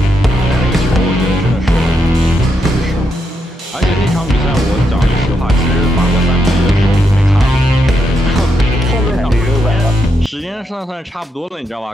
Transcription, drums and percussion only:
0, 0, Header, 1, 2, 480
1, 0, Start_track
1, 0, Key_signature, 2, "minor"
1, 0, Tempo, 956938
1, 841, Time_signature, 4, 2, 24, 8
1, 5145, End_track
2, 0, Start_track
2, 0, Title_t, "Drums"
2, 122, Note_on_c, 9, 36, 122
2, 123, Note_on_c, 9, 46, 65
2, 173, Note_off_c, 9, 36, 0
2, 173, Note_off_c, 9, 46, 0
2, 255, Note_on_c, 9, 38, 33
2, 305, Note_off_c, 9, 38, 0
2, 361, Note_on_c, 9, 46, 82
2, 374, Note_on_c, 9, 38, 113
2, 412, Note_off_c, 9, 46, 0
2, 424, Note_off_c, 9, 38, 0
2, 481, Note_on_c, 9, 36, 108
2, 531, Note_off_c, 9, 36, 0
2, 600, Note_on_c, 9, 46, 58
2, 650, Note_off_c, 9, 46, 0
2, 841, Note_on_c, 9, 36, 116
2, 841, Note_on_c, 9, 46, 87
2, 891, Note_off_c, 9, 36, 0
2, 892, Note_off_c, 9, 46, 0
2, 1078, Note_on_c, 9, 46, 60
2, 1128, Note_off_c, 9, 46, 0
2, 1212, Note_on_c, 9, 38, 31
2, 1262, Note_off_c, 9, 38, 0
2, 1319, Note_on_c, 9, 46, 76
2, 1331, Note_on_c, 9, 38, 105
2, 1369, Note_off_c, 9, 46, 0
2, 1381, Note_off_c, 9, 38, 0
2, 1560, Note_on_c, 9, 46, 55
2, 1611, Note_off_c, 9, 46, 0
2, 1802, Note_on_c, 9, 46, 71
2, 1852, Note_off_c, 9, 46, 0
2, 1919, Note_on_c, 9, 36, 110
2, 1970, Note_off_c, 9, 36, 0
2, 2041, Note_on_c, 9, 46, 68
2, 2091, Note_off_c, 9, 46, 0
2, 2159, Note_on_c, 9, 36, 108
2, 2210, Note_off_c, 9, 36, 0
2, 2279, Note_on_c, 9, 46, 77
2, 2292, Note_on_c, 9, 38, 116
2, 2330, Note_off_c, 9, 46, 0
2, 2342, Note_off_c, 9, 38, 0
2, 2519, Note_on_c, 9, 36, 96
2, 2520, Note_on_c, 9, 46, 52
2, 2569, Note_off_c, 9, 36, 0
2, 2570, Note_off_c, 9, 46, 0
2, 2758, Note_on_c, 9, 36, 109
2, 2761, Note_on_c, 9, 46, 83
2, 2808, Note_off_c, 9, 36, 0
2, 2811, Note_off_c, 9, 46, 0
2, 2998, Note_on_c, 9, 46, 54
2, 3048, Note_off_c, 9, 46, 0
2, 3234, Note_on_c, 9, 46, 67
2, 3247, Note_on_c, 9, 38, 110
2, 3285, Note_off_c, 9, 46, 0
2, 3297, Note_off_c, 9, 38, 0
2, 3357, Note_on_c, 9, 36, 118
2, 3407, Note_off_c, 9, 36, 0
2, 3479, Note_on_c, 9, 46, 57
2, 3529, Note_off_c, 9, 46, 0
2, 3715, Note_on_c, 9, 46, 75
2, 3716, Note_on_c, 9, 36, 109
2, 3765, Note_off_c, 9, 46, 0
2, 3766, Note_off_c, 9, 36, 0
2, 3956, Note_on_c, 9, 36, 118
2, 3958, Note_on_c, 9, 46, 64
2, 4006, Note_off_c, 9, 36, 0
2, 4008, Note_off_c, 9, 46, 0
2, 4088, Note_on_c, 9, 38, 37
2, 4138, Note_off_c, 9, 38, 0
2, 4192, Note_on_c, 9, 46, 78
2, 4205, Note_on_c, 9, 38, 103
2, 4243, Note_off_c, 9, 46, 0
2, 4255, Note_off_c, 9, 38, 0
2, 4314, Note_on_c, 9, 36, 109
2, 4364, Note_off_c, 9, 36, 0
2, 4434, Note_on_c, 9, 46, 47
2, 4484, Note_off_c, 9, 46, 0
2, 4675, Note_on_c, 9, 36, 121
2, 4675, Note_on_c, 9, 46, 83
2, 4725, Note_off_c, 9, 36, 0
2, 4725, Note_off_c, 9, 46, 0
2, 4915, Note_on_c, 9, 46, 64
2, 4965, Note_off_c, 9, 46, 0
2, 5145, End_track
0, 0, End_of_file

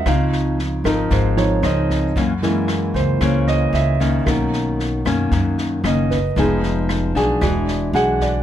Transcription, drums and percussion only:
0, 0, Header, 1, 2, 480
1, 0, Start_track
1, 0, Tempo, 525855
1, 54, Time_signature, 4, 2, 24, 8
1, 7687, End_track
2, 0, Start_track
2, 0, Title_t, "Drums"
2, 54, Note_on_c, 9, 37, 60
2, 54, Note_on_c, 9, 38, 25
2, 55, Note_on_c, 9, 36, 64
2, 146, Note_off_c, 9, 36, 0
2, 146, Note_off_c, 9, 37, 0
2, 146, Note_off_c, 9, 38, 0
2, 297, Note_on_c, 9, 38, 24
2, 388, Note_off_c, 9, 38, 0
2, 539, Note_on_c, 9, 38, 24
2, 630, Note_off_c, 9, 38, 0
2, 772, Note_on_c, 9, 36, 24
2, 777, Note_on_c, 9, 37, 56
2, 777, Note_on_c, 9, 38, 25
2, 863, Note_off_c, 9, 36, 0
2, 868, Note_off_c, 9, 37, 0
2, 868, Note_off_c, 9, 38, 0
2, 1009, Note_on_c, 9, 38, 26
2, 1010, Note_on_c, 9, 36, 63
2, 1100, Note_off_c, 9, 38, 0
2, 1102, Note_off_c, 9, 36, 0
2, 1252, Note_on_c, 9, 38, 26
2, 1343, Note_off_c, 9, 38, 0
2, 1491, Note_on_c, 9, 37, 61
2, 1491, Note_on_c, 9, 38, 24
2, 1582, Note_off_c, 9, 37, 0
2, 1582, Note_off_c, 9, 38, 0
2, 1731, Note_on_c, 9, 36, 26
2, 1736, Note_on_c, 9, 38, 25
2, 1822, Note_off_c, 9, 36, 0
2, 1827, Note_off_c, 9, 38, 0
2, 1971, Note_on_c, 9, 36, 61
2, 1973, Note_on_c, 9, 38, 26
2, 2062, Note_off_c, 9, 36, 0
2, 2064, Note_off_c, 9, 38, 0
2, 2214, Note_on_c, 9, 38, 25
2, 2305, Note_off_c, 9, 38, 0
2, 2448, Note_on_c, 9, 37, 57
2, 2448, Note_on_c, 9, 38, 24
2, 2539, Note_off_c, 9, 37, 0
2, 2539, Note_off_c, 9, 38, 0
2, 2689, Note_on_c, 9, 36, 24
2, 2692, Note_on_c, 9, 38, 23
2, 2780, Note_off_c, 9, 36, 0
2, 2783, Note_off_c, 9, 38, 0
2, 2929, Note_on_c, 9, 36, 60
2, 2929, Note_on_c, 9, 37, 59
2, 2929, Note_on_c, 9, 38, 26
2, 3020, Note_off_c, 9, 36, 0
2, 3021, Note_off_c, 9, 37, 0
2, 3021, Note_off_c, 9, 38, 0
2, 3170, Note_on_c, 9, 38, 26
2, 3262, Note_off_c, 9, 38, 0
2, 3413, Note_on_c, 9, 38, 25
2, 3504, Note_off_c, 9, 38, 0
2, 3651, Note_on_c, 9, 36, 25
2, 3654, Note_on_c, 9, 38, 26
2, 3743, Note_off_c, 9, 36, 0
2, 3745, Note_off_c, 9, 38, 0
2, 3893, Note_on_c, 9, 36, 63
2, 3896, Note_on_c, 9, 37, 66
2, 3896, Note_on_c, 9, 38, 26
2, 3985, Note_off_c, 9, 36, 0
2, 3987, Note_off_c, 9, 37, 0
2, 3987, Note_off_c, 9, 38, 0
2, 4135, Note_on_c, 9, 38, 25
2, 4226, Note_off_c, 9, 38, 0
2, 4377, Note_on_c, 9, 38, 25
2, 4468, Note_off_c, 9, 38, 0
2, 4613, Note_on_c, 9, 36, 24
2, 4618, Note_on_c, 9, 37, 61
2, 4618, Note_on_c, 9, 38, 25
2, 4705, Note_off_c, 9, 36, 0
2, 4709, Note_off_c, 9, 37, 0
2, 4709, Note_off_c, 9, 38, 0
2, 4851, Note_on_c, 9, 38, 25
2, 4853, Note_on_c, 9, 36, 61
2, 4943, Note_off_c, 9, 38, 0
2, 4944, Note_off_c, 9, 36, 0
2, 5093, Note_on_c, 9, 38, 26
2, 5184, Note_off_c, 9, 38, 0
2, 5334, Note_on_c, 9, 37, 60
2, 5334, Note_on_c, 9, 38, 25
2, 5425, Note_off_c, 9, 37, 0
2, 5425, Note_off_c, 9, 38, 0
2, 5572, Note_on_c, 9, 36, 25
2, 5575, Note_on_c, 9, 38, 25
2, 5663, Note_off_c, 9, 36, 0
2, 5666, Note_off_c, 9, 38, 0
2, 5808, Note_on_c, 9, 38, 26
2, 5811, Note_on_c, 9, 36, 62
2, 5899, Note_off_c, 9, 38, 0
2, 5902, Note_off_c, 9, 36, 0
2, 6052, Note_on_c, 9, 38, 24
2, 6144, Note_off_c, 9, 38, 0
2, 6291, Note_on_c, 9, 37, 58
2, 6291, Note_on_c, 9, 38, 25
2, 6382, Note_off_c, 9, 37, 0
2, 6382, Note_off_c, 9, 38, 0
2, 6530, Note_on_c, 9, 36, 23
2, 6533, Note_on_c, 9, 38, 24
2, 6622, Note_off_c, 9, 36, 0
2, 6624, Note_off_c, 9, 38, 0
2, 6769, Note_on_c, 9, 37, 60
2, 6769, Note_on_c, 9, 38, 25
2, 6770, Note_on_c, 9, 36, 61
2, 6861, Note_off_c, 9, 36, 0
2, 6861, Note_off_c, 9, 37, 0
2, 6861, Note_off_c, 9, 38, 0
2, 7009, Note_on_c, 9, 38, 27
2, 7100, Note_off_c, 9, 38, 0
2, 7254, Note_on_c, 9, 38, 25
2, 7345, Note_off_c, 9, 38, 0
2, 7490, Note_on_c, 9, 36, 25
2, 7491, Note_on_c, 9, 38, 26
2, 7582, Note_off_c, 9, 36, 0
2, 7582, Note_off_c, 9, 38, 0
2, 7687, End_track
0, 0, End_of_file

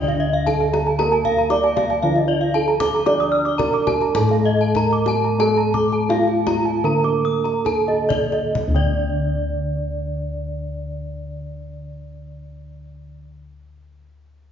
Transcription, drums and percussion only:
0, 0, Header, 1, 2, 480
1, 0, Start_track
1, 0, Tempo, 519481
1, 913, Time_signature, 4, 2, 24, 8
1, 3317, Tempo, 583658
1, 4277, Tempo, 643777
1, 4757, Tempo, 693642
1, 5237, Tempo, 749064
1, 5717, Tempo, 817439
1, 6197, Tempo, 895522
1, 6677, Tempo, 940439
1, 9717, End_track
2, 0, Start_track
2, 0, Title_t, "Kendang"
2, 78, Note_on_c, 9, 62, 21
2, 171, Note_off_c, 9, 62, 0
2, 436, Note_on_c, 9, 64, 48
2, 528, Note_off_c, 9, 64, 0
2, 560, Note_on_c, 9, 62, 21
2, 652, Note_off_c, 9, 62, 0
2, 680, Note_on_c, 9, 63, 49
2, 772, Note_off_c, 9, 63, 0
2, 796, Note_on_c, 9, 62, 23
2, 888, Note_off_c, 9, 62, 0
2, 915, Note_on_c, 9, 63, 52
2, 1007, Note_off_c, 9, 63, 0
2, 1037, Note_on_c, 9, 62, 24
2, 1130, Note_off_c, 9, 62, 0
2, 1154, Note_on_c, 9, 64, 46
2, 1246, Note_off_c, 9, 64, 0
2, 1269, Note_on_c, 9, 62, 21
2, 1362, Note_off_c, 9, 62, 0
2, 1386, Note_on_c, 9, 63, 50
2, 1478, Note_off_c, 9, 63, 0
2, 1510, Note_on_c, 9, 62, 24
2, 1602, Note_off_c, 9, 62, 0
2, 1633, Note_on_c, 9, 63, 60
2, 1633, Note_on_c, 9, 64, 45
2, 1726, Note_off_c, 9, 63, 0
2, 1726, Note_off_c, 9, 64, 0
2, 1754, Note_on_c, 9, 62, 23
2, 1847, Note_off_c, 9, 62, 0
2, 1991, Note_on_c, 9, 62, 24
2, 2084, Note_off_c, 9, 62, 0
2, 2475, Note_on_c, 9, 62, 23
2, 2568, Note_off_c, 9, 62, 0
2, 2589, Note_on_c, 9, 64, 78
2, 2681, Note_off_c, 9, 64, 0
2, 2833, Note_on_c, 9, 63, 50
2, 2925, Note_off_c, 9, 63, 0
2, 2956, Note_on_c, 9, 62, 26
2, 3049, Note_off_c, 9, 62, 0
2, 3198, Note_on_c, 9, 62, 27
2, 3291, Note_off_c, 9, 62, 0
2, 3319, Note_on_c, 9, 63, 61
2, 3319, Note_on_c, 9, 64, 62
2, 3401, Note_off_c, 9, 63, 0
2, 3401, Note_off_c, 9, 64, 0
2, 3433, Note_on_c, 9, 62, 26
2, 3516, Note_off_c, 9, 62, 0
2, 3548, Note_on_c, 9, 63, 52
2, 3548, Note_on_c, 9, 64, 58
2, 3631, Note_off_c, 9, 63, 0
2, 3631, Note_off_c, 9, 64, 0
2, 3665, Note_on_c, 9, 62, 25
2, 3748, Note_off_c, 9, 62, 0
2, 3777, Note_on_c, 9, 64, 77
2, 3859, Note_off_c, 9, 64, 0
2, 3893, Note_on_c, 9, 62, 25
2, 3976, Note_off_c, 9, 62, 0
2, 4270, Note_on_c, 9, 64, 56
2, 4345, Note_off_c, 9, 64, 0
2, 4390, Note_on_c, 9, 62, 22
2, 4464, Note_off_c, 9, 62, 0
2, 4503, Note_on_c, 9, 63, 57
2, 4577, Note_off_c, 9, 63, 0
2, 4638, Note_on_c, 9, 62, 20
2, 4712, Note_off_c, 9, 62, 0
2, 4755, Note_on_c, 9, 63, 49
2, 4824, Note_off_c, 9, 63, 0
2, 4871, Note_on_c, 9, 62, 24
2, 4940, Note_off_c, 9, 62, 0
2, 4991, Note_on_c, 9, 64, 55
2, 5060, Note_off_c, 9, 64, 0
2, 5116, Note_on_c, 9, 62, 19
2, 5185, Note_off_c, 9, 62, 0
2, 5241, Note_on_c, 9, 63, 61
2, 5305, Note_off_c, 9, 63, 0
2, 5356, Note_on_c, 9, 62, 22
2, 5420, Note_off_c, 9, 62, 0
2, 5475, Note_on_c, 9, 63, 65
2, 5475, Note_on_c, 9, 64, 48
2, 5539, Note_off_c, 9, 63, 0
2, 5539, Note_off_c, 9, 64, 0
2, 5598, Note_on_c, 9, 62, 22
2, 5662, Note_off_c, 9, 62, 0
2, 5832, Note_on_c, 9, 62, 23
2, 5891, Note_off_c, 9, 62, 0
2, 6075, Note_on_c, 9, 62, 23
2, 6134, Note_off_c, 9, 62, 0
2, 6197, Note_on_c, 9, 64, 58
2, 6250, Note_off_c, 9, 64, 0
2, 6316, Note_on_c, 9, 62, 24
2, 6369, Note_off_c, 9, 62, 0
2, 6434, Note_on_c, 9, 64, 74
2, 6488, Note_off_c, 9, 64, 0
2, 6551, Note_on_c, 9, 62, 26
2, 6605, Note_off_c, 9, 62, 0
2, 6675, Note_on_c, 9, 64, 75
2, 6726, Note_off_c, 9, 64, 0
2, 9717, End_track
0, 0, End_of_file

